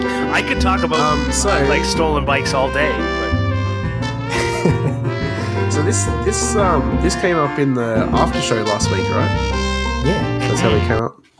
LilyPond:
<<
  \new Staff \with { instrumentName = "Trumpet" } { \time 4/4 \key c \mixolydian \tempo 4 = 175 g'8 b'4. d''8 b'4 a'8 | g'8 bes'4 r4 bes'4 c''8~ | c''8 d''4. c''4 r8 a'8 | bes'2 r8 e'4 f'8~ |
f'8 g'8 f'4 g'4 bes'8 f'8~ | f'2. r8 g'8 | f'4 a'8 bes'4 a'8 bes'8 c''8~ | c''4 a'8 g'8 g'8 f'4 g'8 | }
  \new Staff \with { instrumentName = "Upright piano" } { \time 4/4 \key c \mixolydian <b, b b'>8 <d d' f'>4 <b, b b'>4 <b, b b'>4 <c c' c''>8~ | <c c' c''>8 <g g' f''>4 <e e' g'>8 <c c' c''>8 <e e' g'>4 <c c' c''>8 | <c c' c''>8 <e e' g'>4 <c c' c''>4 <c c' c''>4 <des des' des''>8~ | <des des' des''>8 <f f' g'>4 <f f' g'>8 <des des' des''>8 <f des' g'>4 <bes, bes bes'>8 |
<bes, bes bes'>8 <d d' f'>4 <bes, bes bes'>4 <bes, bes bes'>4 <c c' c''>8 | <bes c' f'>8 r2 r8 <bes c' f'>8 <bes c' f'>8 | <c c' c''>4 <a a' a''>4 <bes bes' bes''>8 <d d' d''>4 <g g' g''>8~ | <g g' g''>8 <bes bes' bes''>4 <d d' d''>4 <bes bes' bes''>4 <a a' a''>8 | }
  \new Staff \with { instrumentName = "Baritone saxophone" } { \clef bass \time 4/4 \key c \mixolydian g2~ g8 f8 d4~ | d8 e4 d4 e8 d4 | g2~ g8 f8 e4~ | e8 f4 e4 f8 des4 |
g2~ g8 f8 d4~ | d8 e4 d4 e8 d4 | r1 | r1 | }
  \new Staff \with { instrumentName = "Upright bass" } { \clef bass \time 4/4 \key c \mixolydian d,4. d,4. c,4~ | c,4. c,4 bes,,8 c,4~ | c,4. g,4. bes,,4~ | bes,,4. bes,4. g,4~ |
g,4. d,4. c,4 | c,8 r2 r8 c,8 c,8 | r4. g,4. c,4~ | c,4. bes,,4. f,,4 | }
>>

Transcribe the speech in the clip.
I could talk about Um, so- uh, like stolen bikes all day, but So this this um this came up in the after show last week, right? Yeah. So that's how we came up.